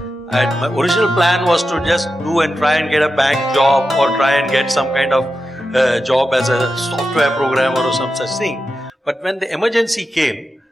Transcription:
Already playing: nylon-string guitar A#3
0.31 nylon-string guitar A#2, bouzouki C#4
0.51 bouzouki D#4
0.70 nylon-string guitar F3
0.88 bouzouki F4
1.07 nylon-string guitar A#2
1.46 nylon-string guitar F3, bouzouki C#4
1.84 nylon-string guitar G2
2.20 nylon-string guitar D3
2.57 nylon-string guitar B3
2.94 nylon-string guitar D3
3.32 nylon-string guitar C3, bouzouki C4
3.54 bouzouki D4
3.69 nylon-string guitar G3
3.90 bouzouki E4
4.07 nylon-string guitar A#3
4.45 nylon-string guitar G3, bouzouki C4
4.82 nylon-string guitar F2
5.19 nylon-string guitar C3
5.60 nylon-string guitar A3
5.98 nylon-string guitar C3
6.38 nylon-string guitar A#2, bouzouki C#4
6.60 bouzouki F4
6.77 nylon-string guitar F3
6.98 bouzouki F#4
7.15 nylon-string guitar A#3, bouzouki F4
7.55 nylon-string guitar F3, bouzouki D#4
7.76 bouzouki E4
7.93 nylon-string guitar C3
8.30 nylon-string guitar G3
8.67 nylon-string guitar C3

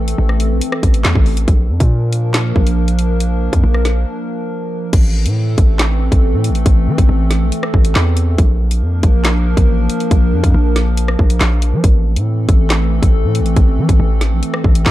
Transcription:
Already playing: 808-style bass A1, analog synth pad E3 A3 C4 A4
0.08 closed hi-hat
0.18 808-style bass A1
0.29 cross-stick
0.40 closed hi-hat
0.51 808-style bass A#1
0.61 closed hi-hat
0.72 cross-stick
0.83 808-style bass A1, kick, closed hi-hat
0.94 closed hi-hat
1.05 808-style bass E2, snare, clap
1.15 808-style bass A1, kick
1.26 open hi-hat
1.37 closed hi-hat
1.48 808-style bass A#1, analog synth pad F3 A#3 D4 A#4, kick, closed hi-hat
1.69 808-style bass F2
1.80 808-style bass A#2, kick, closed hi-hat
2.13 closed hi-hat
2.34 snare, clap, closed hi-hat
2.56 808-style bass A#1, kick
2.67 closed hi-hat
2.88 closed hi-hat
2.99 closed hi-hat
3.20 closed hi-hat
3.53 808-style bass F2, kick, closed hi-hat
3.64 808-style bass A#1
3.74 cross-stick
3.85 snare, closed hi-hat
4.93 808-style bass A1, analog synth pad E3 A3 C4 A4, kick, closed hi-hat, crash
5.26 808-style bass A2, closed hi-hat
5.58 808-style bass A1, kick, closed hi-hat
5.79 snare, clap, closed hi-hat
6.12 808-style bass A1, kick, closed hi-hat
6.34 808-style bass A2
6.44 closed hi-hat
6.50 808-style bass A1
6.55 closed hi-hat
6.66 808-style bass A1, kick, closed hi-hat
6.87 808-style bass E3
6.98 808-style bass A1, kick, closed hi-hat
7.09 808-style bass A1
7.31 snare, closed hi-hat
7.41 808-style bass A#1
7.52 closed hi-hat
7.63 cross-stick
7.74 808-style bass A1, kick
7.85 closed hi-hat
7.95 808-style bass E2, snare, clap
8.17 closed hi-hat
8.39 808-style bass A#1, analog synth pad F3 A#3 D4 A#4, kick, closed hi-hat
8.71 closed hi-hat
8.82 808-style bass F2
9.03 808-style bass A#1, kick, closed hi-hat
9.25 snare, clap, closed hi-hat
9.57 808-style bass A1, kick, closed hi-hat
9.90 closed hi-hat
10.00 closed hi-hat
10.11 808-style bass A#1, kick, closed hi-hat
10.33 808-style bass F2
10.44 808-style bass F2, kick, closed hi-hat
10.54 808-style bass A#1
10.76 snare, closed hi-hat
10.97 closed hi-hat
11.08 cross-stick
11.19 808-style bass A#1, kick
11.30 closed hi-hat
11.41 808-style bass A#1, snare, clap
11.62 closed hi-hat
11.73 808-style bass F3
11.84 808-style bass A1, analog synth pad E3 A3 C4 A4, kick, closed hi-hat
12.16 808-style bass A2, closed hi-hat
12.49 808-style bass A1, kick, closed hi-hat
12.70 snare, clap, closed hi-hat
13.03 808-style bass A1, kick, closed hi-hat
13.24 808-style bass A2
13.35 closed hi-hat
13.40 808-style bass A1
13.46 closed hi-hat
13.56 808-style bass A1, kick, closed hi-hat
13.78 808-style bass E3
13.89 808-style bass A1, kick, closed hi-hat
14.00 808-style bass A1
14.21 snare, closed hi-hat
14.32 808-style bass A#1
14.43 closed hi-hat
14.54 cross-stick
14.64 808-style bass A1, kick
14.75 closed hi-hat
14.86 808-style bass E2, snare, clap

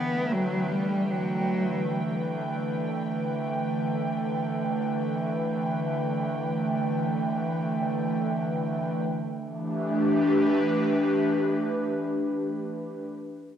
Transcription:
Already playing: analog synth pad D3 E3 A3 B4 G5, cello B3
0.32 cello F#3
0.72 cello G3
1.11 cello F#3
9.10 analog synth pad E3
9.20 analog synth pad A3
9.34 analog synth pad D4
9.46 analog synth pad G4
9.58 analog synth pad B4

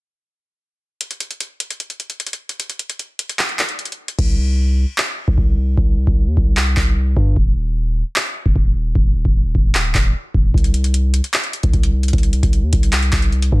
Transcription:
1.01 closed hi-hat
1.11 closed hi-hat
1.20 closed hi-hat
1.31 closed hi-hat
1.40 closed hi-hat
1.60 closed hi-hat
1.70 closed hi-hat
1.80 closed hi-hat
1.90 closed hi-hat
2.00 closed hi-hat
2.10 closed hi-hat
2.20 closed hi-hat
2.27 closed hi-hat
2.33 closed hi-hat
2.49 closed hi-hat
2.60 closed hi-hat
2.70 closed hi-hat
2.79 closed hi-hat
2.90 closed hi-hat
2.99 closed hi-hat
3.19 closed hi-hat
3.29 closed hi-hat
3.39 clap, closed hi-hat
3.49 closed hi-hat
3.59 clap, closed hi-hat
3.69 closed hi-hat
3.79 closed hi-hat
3.85 closed hi-hat
3.92 closed hi-hat
4.08 closed hi-hat
4.19 808-style bass C2, kick, crash
4.98 clap
5.28 808-style bass C2, kick
5.38 808-style bass C2, kick
5.77 808-style bass C2, kick
6.07 808-style bass C2, kick
6.27 808-style bass D#2
6.37 808-style bass C2, kick
6.57 clap
6.77 808-style bass C2, kick, clap
7.17 808-style bass G2, kick
7.36 808-style bass D#1, kick
8.16 clap
8.46 808-style bass D#1, kick
8.56 808-style bass D#1, kick
8.95 808-style bass D#1, kick
9.25 808-style bass D#1, kick
9.55 808-style bass D#1, kick
9.75 clap
9.85 808-style bass D1
9.95 808-style bass D#1, kick, clap
10.34 808-style bass D#1, kick
10.54 808-style bass C2, kick, closed hi-hat
10.64 closed hi-hat
10.74 closed hi-hat
10.84 closed hi-hat
10.94 closed hi-hat
11.14 closed hi-hat
11.24 closed hi-hat
11.34 clap, closed hi-hat
11.44 closed hi-hat
11.53 closed hi-hat
11.63 808-style bass C2, kick, closed hi-hat
11.73 808-style bass C2, kick, closed hi-hat
11.83 closed hi-hat
12.03 closed hi-hat
12.08 closed hi-hat
12.13 808-style bass C2, kick, closed hi-hat
12.18 closed hi-hat
12.23 closed hi-hat
12.33 closed hi-hat
12.43 808-style bass C2, kick, closed hi-hat
12.53 closed hi-hat
12.63 808-style bass D#2
12.73 808-style bass C2, kick, closed hi-hat
12.83 closed hi-hat
12.93 clap, closed hi-hat
13.03 closed hi-hat
13.12 808-style bass C2, kick, clap, closed hi-hat
13.22 closed hi-hat
13.32 closed hi-hat
13.42 closed hi-hat
13.52 808-style bass G2, kick

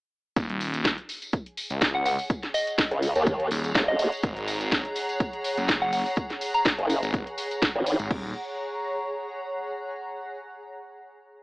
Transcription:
0.36 detuned saw bass D#1, ambient pad G#4, kick, closed hi-hat, tambourine
0.49 detuned saw bass D#1, closed hi-hat
0.60 open hi-hat, tambourine
0.73 closed hi-hat, tambourine
0.85 kick, snare, closed hi-hat, tambourine
0.98 ambient pad C#5, closed hi-hat
1.09 open hi-hat, tambourine
1.22 closed hi-hat, tambourine
1.27 ambient pad F#5
1.33 kick, closed hi-hat
1.46 closed hi-hat
1.57 open hi-hat, tambourine
1.70 detuned saw bass C#2, closed hi-hat, tambourine
1.81 kick, snare, closed hi-hat, tambourine
1.95 synth bell F#5
2.04 synth bell F#5, ambient pad A#5, open hi-hat, tambourine
2.19 open hi-hat, tambourine
2.30 kick, closed hi-hat, tambourine
2.43 snare, closed hi-hat
2.54 synth bell D#5, open hi-hat, tambourine
2.67 closed hi-hat, tambourine
2.78 kick, snare, closed hi-hat, tambourine
2.91 wobble bass C#2, closed hi-hat
3.02 open hi-hat, tambourine
3.15 wobble bass D#2, closed hi-hat, tambourine
3.27 kick, closed hi-hat, tambourine
3.40 closed hi-hat
3.51 detuned saw bass D#1, open hi-hat, tambourine
3.64 closed hi-hat, tambourine
3.75 wobble bass D#1, kick, snare, closed hi-hat, tambourine
3.88 synth bell D#5
3.99 synth bell D#5, open hi-hat, tambourine
4.12 closed hi-hat, tambourine
4.22 detuned saw bass G#1, kick, closed hi-hat, tambourine
4.37 detuned saw bass G#1, closed hi-hat
4.48 open hi-hat, tambourine
4.61 closed hi-hat, tambourine
4.71 kick, snare, closed hi-hat, tambourine
4.85 closed hi-hat
4.96 open hi-hat, tambourine
5.09 closed hi-hat, tambourine
5.20 kick, closed hi-hat, tambourine
5.33 closed hi-hat
5.44 open hi-hat, tambourine
5.57 detuned saw bass F#1, closed hi-hat, tambourine
5.68 kick, snare, closed hi-hat, tambourine
5.82 synth bell F#5
5.93 synth bell F#5, open hi-hat, tambourine
6.06 open hi-hat, tambourine
6.16 kick, closed hi-hat, tambourine
6.30 snare, closed hi-hat
6.41 open hi-hat, tambourine
6.54 synth bell A#5, closed hi-hat, tambourine
6.65 kick, snare, closed hi-hat, tambourine
6.79 wobble bass F#1, closed hi-hat
6.90 open hi-hat, tambourine
7.03 detuned saw bass G#1, closed hi-hat, tambourine
7.14 kick, closed hi-hat, tambourine
7.27 closed hi-hat
7.38 open hi-hat, tambourine
7.51 closed hi-hat, tambourine
7.62 kick, snare, closed hi-hat, tambourine
7.75 wobble bass G#1
7.86 open hi-hat, tambourine
7.99 detuned saw bass G#1, closed hi-hat, tambourine
8.11 detuned saw bass D#1, ambient pad G#4, kick, crash
8.18 ambient pad C#5
8.26 ambient pad F#5
8.32 ambient pad A#5

